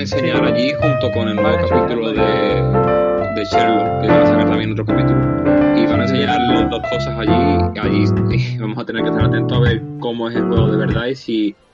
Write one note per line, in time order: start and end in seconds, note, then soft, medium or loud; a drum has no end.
0.00 0.11 G2 medium
0.11 0.32 A2 medium
0.11 0.44 C5 medium
0.33 0.45 E3 medium
0.33 0.45 A3 medium
0.33 0.45 D4 medium
0.33 0.45 G4 medium
0.33 muted upright bass stroke soft
0.44 0.78 A#2 medium
0.44 0.78 D5 medium
0.79 0.90 C3 medium
0.79 1.34 D#5 medium
0.90 1.01 A#2 medium
1.01 1.12 G2 medium
1.13 1.46 G2 medium
1.38 1.80 C5 medium
1.47 1.80 F2 medium
1.70 1.81 G3 medium
1.70 1.81 C4 medium
1.70 1.82 F4 medium
1.70 1.82 A4 medium
1.81 2.15 D#2 medium
2.15 2.36 D2 medium
2.15 2.68 G3 medium
2.15 2.69 C4 medium
2.15 2.69 F4 medium
2.15 2.69 A4 medium
2.37 muted upright bass stroke soft
2.49 2.83 C2 medium
2.73 3.17 G3 medium
2.73 3.17 C4 medium
2.73 3.17 F4 medium
2.73 3.17 A4 medium
2.83 3.17 A#1 medium
2.87 3.18 D5 medium
3.18 3.51 G1 medium
3.18 3.52 E5 medium
3.51 3.85 A1 medium
3.51 4.04 G3 medium
3.51 4.04 C4 soft
3.51 4.04 F4 medium
3.51 4.05 A4 medium
3.51 4.06 F5 medium
3.86 4.19 F1 medium
4.08 4.52 F3 medium
4.08 4.53 A3 medium
4.08 4.53 B3 medium
4.08 4.53 D4 medium
4.08 4.53 D5 medium
4.21 4.54 G1 medium
4.55 4.88 A1 medium
4.89 5.22 C2 medium
4.89 5.41 D3 medium
4.89 5.41 G3 medium
4.89 5.41 C4 medium
4.89 5.41 E4 medium
5.22 5.56 E2 medium
5.45 5.89 D3 medium
5.45 5.89 G3 medium
5.45 5.89 C4 medium
5.45 5.90 D4 medium
5.57 5.91 D2 medium
5.57 5.91 D5 medium
5.91 6.25 G2 medium
5.91 6.25 E5 medium
6.25 6.59 E2 medium
6.25 6.79 F#5 loud
6.48 6.59 D3 medium
6.48 6.59 G3 medium
6.48 6.60 C4 medium
6.48 6.60 E4 medium
6.59 6.80 D2 medium
6.82 7.26 E5 medium
6.82 muted upright bass stroke soft
6.93 7.26 C#2 medium
7.27 7.60 F2 medium
7.27 7.62 F3 medium
7.27 7.62 A3 medium
7.27 7.62 B3 medium
7.27 7.63 F4 medium
7.83 8.15 G#2 medium
7.83 8.28 F#3 soft
7.83 8.28 B3 soft
7.83 8.28 E4 soft
7.83 8.28 G#4 medium
8.17 8.29 A2 medium
8.30 8.62 B2 medium
8.97 9.50 E3 soft
8.97 9.50 A3 soft
8.97 9.50 D4 soft
8.97 9.51 F#4 medium
9.20 9.52 B2 medium
9.54 9.65 C#3 medium
9.66 9.98 D3 medium
10.35 10.87 F#3 soft
10.35 10.87 B3 soft
10.35 10.87 E4 soft
10.35 10.88 G#4 medium
10.56 10.88 C#3 medium
10.90 11.01 D3 medium